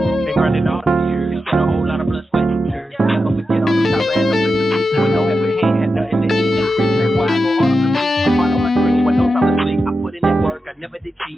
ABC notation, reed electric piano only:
X:1
M:4/4
L:1/16
Q:1/4=91
K:D
V:1 name="Reed electric piano"
[D,,F,A,=CE] z [D,,F,A,C^E]2 z [D,,F,A,CE]3 z [D,,F,A,CE]4 z [D,,F,A,CE]2 | z2 [A,,G,^B,CE]2 z [A,,G,B,CE]3 z [A,,G,B,CE]4 z [A,,G,B,CG]2- | [A,,G,^B,CG] z [A,,G,B,CE]2 z [A,,G,B,CE]3 z [A,,G,B,CG]4 z [A,,C,G,B,E]2 | z2 [E,,^G,B,D=G]2 z [E,,^G,B,D=G]3 z [E,,^G,B,D=G]4 z [E,,^G,B,D=G]2 |]